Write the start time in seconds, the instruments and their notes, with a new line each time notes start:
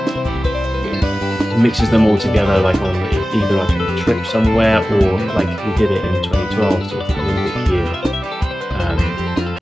Already playing: clean electric guitar C3 G3 E4, trumpet C5
0.06 overdriven electric guitar C3 E3 G3 C4 E4, clean electric guitar C4 E5, snare, closed hi-hat
0.15 fingered electric bass C3, clean electric guitar C5
0.25 fingered electric bass A1, clean electric guitar E3 A3 E4, overdriven electric guitar G3 C4 E4, trumpet G4, kick, closed hi-hat
0.35 fingered electric bass C2, clean electric guitar G4
0.44 clean electric guitar C4 B4, trumpet C5, kick, closed hi-hat
0.55 clean electric guitar D5
0.63 overdriven electric guitar G3 C4 E4, clean electric guitar C5, closed hi-hat
0.74 clean electric guitar B4
0.83 clean electric guitar G2 G3 A4, closed hi-hat
0.92 fingered electric bass G2, clean electric guitar A3 C5
1.02 clean electric guitar G2 B3 D5, fingered electric bass G2, trumpet B4, kick, crash
1.13 clean electric guitar B4
1.21 fingered electric bass G2, clean electric guitar D4 G4, closed hi-hat
1.31 clean electric guitar A4
1.39 fingered electric bass G2, clean electric guitar F4, snare, closed hi-hat
1.50 clean electric guitar A4
1.59 clean electric guitar D3 B3 B4, closed hi-hat
1.69 clean electric guitar D5
1.79 clean electric guitar G2 G4, trumpet A4, kick, closed hi-hat
1.87 fingered electric bass D2, clean electric guitar B4
1.97 clean electric guitar A2 D5, closed hi-hat
2.07 fingered electric bass G2, clean electric guitar G4
2.16 clean electric guitar B2 B4, trumpet A4, closed hi-hat
2.24 fingered electric bass B2
2.28 clean electric guitar D5
2.36 fingered electric bass C2, clean electric guitar C3 G3 E5, trumpet G4, kick, closed hi-hat
2.44 fingered electric bass C2, clean electric guitar C5
2.54 fingered electric bass E2, clean electric guitar C4 B4, snare, closed hi-hat
2.63 trumpet F4, clean electric guitar E5
2.73 fingered electric bass C2, clean electric guitar C5, snare, closed hi-hat
2.78 trumpet G4
2.85 clean electric guitar E5
2.93 clean electric guitar E3 G3 D5, trumpet G4, snare, closed hi-hat
3.04 clean electric guitar A4
3.12 clean electric guitar C3 G4, kick, snare, closed hi-hat
3.17 trumpet C5
3.23 clean electric guitar C5
3.31 clean electric guitar D3 B4, closed hi-hat
3.40 fingered electric bass G2, clean electric guitar D5
3.50 clean electric guitar E3 C5, closed hi-hat
3.61 clean electric guitar A4
3.69 clean electric guitar F2 G3 C5, fingered electric bass F2, kick, closed hi-hat
3.75 trumpet B4
3.80 clean electric guitar A4
3.88 fingered electric bass F2, clean electric guitar C4 G4, snare, closed hi-hat
3.99 clean electric guitar A4
4.07 fingered electric bass F2, clean electric guitar F4, snare, closed hi-hat
4.11 trumpet B4
4.18 clean electric guitar A4
4.25 clean electric guitar F3 G3 C5, closed hi-hat
4.38 clean electric guitar E5
4.44 clean electric guitar C4 A4, trumpet A4, kick, closed hi-hat
4.54 fingered electric bass C2, clean electric guitar C5
4.64 clean electric guitar E4 E5, closed hi-hat
4.72 fingered electric bass F2, clean electric guitar A4
4.82 clean electric guitar C3 C4 C5, snare, closed hi-hat
4.90 fingered electric bass A2, clean electric guitar D5
5.01 clean electric guitar F2 G3 E5, trumpet G4, kick, closed hi-hat
5.08 fingered electric bass F2, clean electric guitar C5
5.18 fingered electric bass A2, clean electric guitar B4, snare, closed hi-hat
5.22 clean electric guitar C4
5.27 trumpet C5, clean electric guitar E5
5.37 fingered electric bass F2, trumpet B4, clean electric guitar C5, snare, closed hi-hat
5.48 clean electric guitar E5
5.58 clean electric guitar F3 G3 D5, trumpet G4, closed hi-hat
5.67 clean electric guitar A4
5.76 clean electric guitar G4, trumpet C5, kick, closed hi-hat
5.86 clean electric guitar C5
5.95 clean electric guitar E2 B4, closed hi-hat
6.03 fingered electric bass F2, clean electric guitar D5
6.13 clean electric guitar F2 C5, closed hi-hat
6.24 clean electric guitar A4
6.33 fingered electric bass G2, clean electric guitar G2 B3 D5, trumpet B4, kick, crash
6.43 clean electric guitar B4
6.50 fingered electric bass G2, clean electric guitar B3 G4, snare, closed hi-hat
6.62 clean electric guitar D4 A4
6.70 fingered electric bass G2, clean electric guitar F4, snare, closed hi-hat
6.81 clean electric guitar A4
6.90 clean electric guitar D3 B3 B4, closed hi-hat
7.01 clean electric guitar D5
7.09 clean electric guitar D4 G4, kick, snare, closed hi-hat
7.15 fingered electric bass D2, trumpet A4
7.19 clean electric guitar B4
7.28 clean electric guitar F4 D5, snare, closed hi-hat
7.36 fingered electric bass G2, clean electric guitar G4
7.46 clean electric guitar G2 B3 B4, closed hi-hat
7.55 fingered electric bass B2, clean electric guitar D4 D5
7.65 fingered electric bass C2, clean electric guitar C3 G3 E5, kick, closed hi-hat
7.71 trumpet G4, clean electric guitar C5
7.76 fingered electric bass C2
7.84 fingered electric bass E2, clean electric guitar C4 B4, closed hi-hat
7.94 trumpet F4, clean electric guitar E5
8.03 fingered electric bass C2, trumpet G4, clean electric guitar C5, snare, closed hi-hat
8.13 clean electric guitar E5
8.22 clean electric guitar E3 G3 D5, trumpet G4, snare, closed hi-hat
8.32 clean electric guitar A4
8.41 clean electric guitar C3 G4, trumpet C5, kick, closed hi-hat
8.51 clean electric guitar C5
8.61 clean electric guitar D3 B4, closed hi-hat
8.70 fingered electric bass C2, clean electric guitar D5
8.80 clean electric guitar E3 C5, snare, closed hi-hat
8.90 clean electric guitar A4
8.98 clean electric guitar F2 F3 G3 C4 G4 C5, fingered electric bass F2, trumpet B4, kick, closed hi-hat
9.08 clean electric guitar A4, trumpet C5
9.17 fingered electric bass F2, clean electric guitar C4 G4, closed hi-hat
9.26 clean electric guitar A4
9.36 fingered electric bass F2, clean electric guitar F4, trumpet F4, snare, closed hi-hat
9.47 clean electric guitar A4